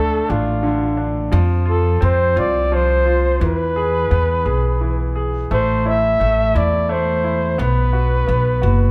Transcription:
Already playing: upright bass D2, grand piano D3 A3 D4, flugelhorn A4
0.28 upright bass A1, grand piano D4, flugelhorn F4
0.63 grand piano D3
0.97 grand piano D4
1.32 upright bass F2, grand piano F3
1.66 grand piano F4, flugelhorn A4
2.01 upright bass F2, grand piano C4, flugelhorn C5
2.36 upright bass C2, grand piano F4, flugelhorn D5
2.72 grand piano F3, flugelhorn C5
3.06 grand piano F4
3.40 upright bass E2, grand piano E3, flugelhorn B4
3.76 grand piano G#4
4.11 upright bass E2, grand piano B3
4.45 upright bass B1, grand piano G#4
4.81 grand piano E3
5.16 grand piano G#4
5.51 upright bass A1, grand piano A3, flugelhorn C5
5.85 grand piano E4, flugelhorn E5
6.20 upright bass A1, grand piano A3
6.55 upright bass E2, grand piano E4, flugelhorn D5
6.89 grand piano A3, flugelhorn C5
7.24 grand piano E4
7.58 upright bass B1, grand piano B3, flugelhorn B4
7.93 grand piano F#4
8.28 upright bass B1, grand piano B3
8.62 upright bass F#1, grand piano F#4

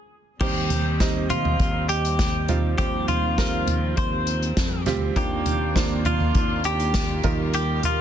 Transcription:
0.40 fingered electric bass D#2, string section D#3 G3 C4, upright piano D#3 G3 C4 D#4 C5, clean electric guitar G4, kick, crash
0.70 closed hi-hat, floor tom
1.00 upright piano G3 C4 D#4 D#5, kick, snare, closed hi-hat
1.30 clean electric guitar F4, closed hi-hat, floor tom
1.45 floor tom
1.60 fingered electric bass D#2, kick, closed hi-hat
1.89 clean electric guitar G4, closed hi-hat
2.05 closed hi-hat
2.19 kick, snare, closed hi-hat
2.48 upright piano G3 C4 D#4 F4, closed hi-hat, floor tom
2.78 fingered electric bass D#2, upright piano D#3 G3 C4 F4 C5, string section F3 C4, clean electric guitar G4, kick, closed hi-hat
3.08 clean electric guitar F4, closed hi-hat, floor tom
3.38 upright piano G3 C4 F4 A#4, kick, snare, closed hi-hat
3.67 closed hi-hat, floor tom
3.97 fingered electric bass D#2, clean electric guitar C5, kick, closed hi-hat
4.27 closed hi-hat
4.42 closed hi-hat
4.57 fingered electric bass F2, kick, snare, closed hi-hat
4.86 fingered electric bass D2, upright piano G3 C4 F4 G4, snare, closed hi-hat, floor tom
5.16 fingered electric bass D#2, upright piano D#3 A#3 D4 F4 C5, string section D#3 A#3 D4 F4, clean electric guitar G4, kick, closed hi-hat
5.46 closed hi-hat, floor tom
5.75 upright piano A#3 D4 F4 C5, kick, snare, closed hi-hat
6.05 clean electric guitar F4, closed hi-hat, floor tom
6.20 floor tom
6.35 fingered electric bass D#2, kick, closed hi-hat
6.64 clean electric guitar G4, closed hi-hat
6.80 closed hi-hat
6.94 kick, snare, closed hi-hat
7.23 fingered electric bass D#2, upright piano D#3 G3 D#4 F4 A#4, string section D#4 G4 A#4, kick, closed hi-hat, floor tom
7.54 clean electric guitar G4, closed hi-hat
7.83 clean electric guitar F4, closed hi-hat, floor tom

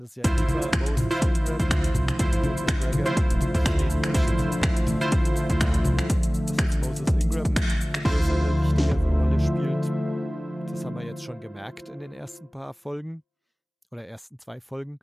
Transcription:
0.24 detuned saw bass D2, analog synth pad D3 F3 A3 E5, synth keys E4 F4 C5, kick, closed hi-hat, shaker
0.38 closed hi-hat, muted conga, low conga, shaker
0.49 high conga, shaker
0.62 muted conga, shaker
0.73 finger snap, kick, closed hi-hat, low conga, shaker
0.86 closed hi-hat, shaker
0.97 detuned saw bass A1, muted conga, high conga, shaker
1.11 synth keys E4 F4 C5, shaker
1.22 kick, closed hi-hat, muted conga, shaker
1.35 closed hi-hat, shaker
1.46 muted conga, shaker
1.60 detuned saw bass D2, synth keys E4 F4 C5, kick, closed hi-hat, shaker
1.71 finger snap, kick, closed hi-hat, muted conga, shaker
1.84 closed hi-hat, shaker
1.95 detuned saw bass C2, high conga, low conga, shaker
2.08 finger snap, muted conga, shaker
2.19 detuned saw bass D2, synth keys E4 F4 C5, kick, closed hi-hat, shaker
2.33 closed hi-hat, muted conga, low conga, shaker
2.43 high conga, shaker
2.57 muted conga, high conga, shaker
2.67 finger snap, kick, closed hi-hat, low conga, shaker
2.82 closed hi-hat, shaker
2.93 detuned saw bass A1, muted conga, high conga, shaker
3.06 synth keys E4 F4 C5, shaker
3.17 kick, closed hi-hat, muted conga, high conga, shaker
3.30 detuned saw bass D1, closed hi-hat, shaker
3.41 muted conga, high conga, shaker
3.54 detuned saw bass D2, synth keys E4 F4 C5, kick, closed hi-hat, low conga, shaker
3.66 finger snap, kick, closed hi-hat, shaker
3.79 closed hi-hat, shaker
3.90 detuned saw bass D2, shaker
4.03 finger snap, muted conga, high conga, shaker
4.14 detuned saw bass D2, synth keys E4 F4 C5, kick, closed hi-hat, shaker
4.27 closed hi-hat, muted conga, low conga, shaker
4.39 high conga, shaker
4.52 muted conga, shaker
4.61 finger snap, kick, closed hi-hat, low conga, shaker
4.77 closed hi-hat, shaker
4.87 detuned saw bass A1, muted conga, high conga, shaker
5.01 synth keys E4 F4 C5, shaker
5.12 kick, closed hi-hat, muted conga, shaker
5.25 closed hi-hat, shaker
5.36 muted conga, shaker
5.50 detuned saw bass D2, synth keys E4 F4 C5, kick, closed hi-hat, shaker
5.60 finger snap, kick, closed hi-hat, muted conga, shaker
5.74 closed hi-hat, shaker
5.84 detuned saw bass C2, high conga, low conga, shaker
5.98 finger snap, muted conga, shaker
6.10 kick, closed hi-hat, shaker
6.23 closed hi-hat, shaker
6.34 shaker
6.48 closed hi-hat, shaker
6.58 finger snap, kick, closed hi-hat, shaker
6.72 closed hi-hat, shaker
6.83 shaker
6.96 closed hi-hat, shaker
7.07 kick, closed hi-hat, shaker
7.21 closed hi-hat, shaker
7.32 shaker
7.45 kick, closed hi-hat, shaker
7.56 finger snap, kick, closed hi-hat, shaker
7.70 closed hi-hat, shaker
7.81 shaker
7.94 finger snap, shaker
8.05 detuned saw bass D2, analog synth pad D3 F3 A3 E5, synth keys E4 F4 C5, kick, crash
8.78 snare
8.91 kick

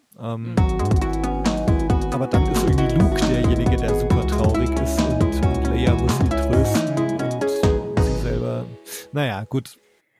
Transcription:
0.57 808-style bass G#1, synth pluck F#3, nylon-string guitar F#4, ambient pad F#4 B4 G#5, kick, closed hi-hat
0.69 closed hi-hat
0.79 808-style bass G#2, synth pluck G#3, soft synth lead F#5, closed hi-hat
0.85 closed hi-hat
0.91 808-style bass G#1, kick, closed hi-hat
0.96 closed hi-hat
1.01 nylon-string guitar E4, synth pluck F#4, closed hi-hat
1.13 closed hi-hat
1.24 synth pluck B3, nylon-string guitar C#4, closed hi-hat
1.46 synth pluck F#3, nylon-string guitar D#4, snare, clap, closed hi-hat
1.57 closed hi-hat
1.68 808-style bass G#1, synth pluck G#3, nylon-string guitar E4, kick, closed hi-hat
1.80 closed hi-hat
1.90 808-style bass G#1, synth pluck B3, nylon-string guitar F#4, kick, closed hi-hat
2.02 closed hi-hat
2.12 synth pluck B3, closed hi-hat
2.34 808-style bass G#1, synth pluck F#3, nylon-string guitar F#4, ambient pad F#5, kick, closed hi-hat
2.46 closed hi-hat
2.56 synth pluck G#3, snare, clap, closed hi-hat
2.62 closed hi-hat
2.68 808-style bass G#1, kick, closed hi-hat
2.73 closed hi-hat
2.78 nylon-string guitar E4, synth pluck F#4, soft synth lead D#5, closed hi-hat
2.90 closed hi-hat
3.00 808-style bass G#1, synth pluck B3, soft synth lead E5, kick, open hi-hat
3.12 nylon-string guitar F#4
3.22 synth pluck F#3, nylon-string guitar D#4, soft synth lead D#5, snare, clap, closed hi-hat
3.34 closed hi-hat
3.44 808-style bass G#1, synth pluck G#3, nylon-string guitar E4, kick, closed hi-hat
3.56 closed hi-hat
3.66 808-style bass G#1, synth pluck B3, nylon-string guitar F#4, kick, closed hi-hat
3.78 closed hi-hat
3.88 synth pluck B3, nylon-string guitar G#4, closed hi-hat
4.10 808-style bass C#2, synth pluck E3, ambient pad E4 C#5 G#5, nylon-string guitar F#4, kick, closed hi-hat
4.22 closed hi-hat
4.32 synth pluck G#3, soft synth lead E5, closed hi-hat
4.38 closed hi-hat
4.44 808-style bass C#2, kick, closed hi-hat
4.49 closed hi-hat
4.54 nylon-string guitar E4, synth pluck E5, closed hi-hat
4.66 closed hi-hat
4.76 synth pluck C#4, nylon-string guitar C#4, closed hi-hat
4.98 synth pluck E3, nylon-string guitar D#4, snare, clap, closed hi-hat
5.10 closed hi-hat
5.21 808-style bass C#2, synth pluck G#3, nylon-string guitar E4, kick, closed hi-hat
5.32 closed hi-hat
5.43 808-style bass C#2, synth pluck C#4, nylon-string guitar F#4, kick, closed hi-hat
5.54 closed hi-hat
5.65 synth pluck C#4, closed hi-hat
5.87 808-style bass C#2, synth pluck E3, nylon-string guitar F#4, kick, closed hi-hat
5.99 closed hi-hat
6.09 808-style bass C#3, synth pluck G#3, snare, clap, closed hi-hat
6.15 closed hi-hat
6.21 808-style bass C#2, kick, closed hi-hat
6.26 closed hi-hat
6.31 nylon-string guitar E4, soft synth lead C#5, synth pluck E5, closed hi-hat
6.43 closed hi-hat
6.53 808-style bass G#2, synth pluck C#4, soft synth lead D#5, kick, open hi-hat
6.65 nylon-string guitar F#4
6.75 synth pluck E3, nylon-string guitar D#4, snare, clap, closed hi-hat
6.87 closed hi-hat
6.97 synth pluck G#3, nylon-string guitar E4, closed hi-hat
7.09 closed hi-hat
7.19 synth pluck C#4, nylon-string guitar F#4, soft synth lead D#5, closed hi-hat
7.31 closed hi-hat
7.41 synth pluck C#4, nylon-string guitar G#4, soft synth lead C#5, closed hi-hat
7.49 closed hi-hat
7.56 closed hi-hat
7.63 808-style bass G#1, synth pluck F#3 G#3 B3 D#4, ambient pad G#3 F#4 B4, nylon-string guitar G#4, soft synth lead B4, kick, snare
7.97 808-style bass G#1, synth pluck F#3 G#3 B3 D#4, nylon-string guitar G#4, soft synth lead B4, kick, crash

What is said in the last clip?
Ähm, mhm. Aber dann ist irgendwie Luke derjenige, der super traurig ist und, und Leia muss ihn trösten und sie selber, naja, gut.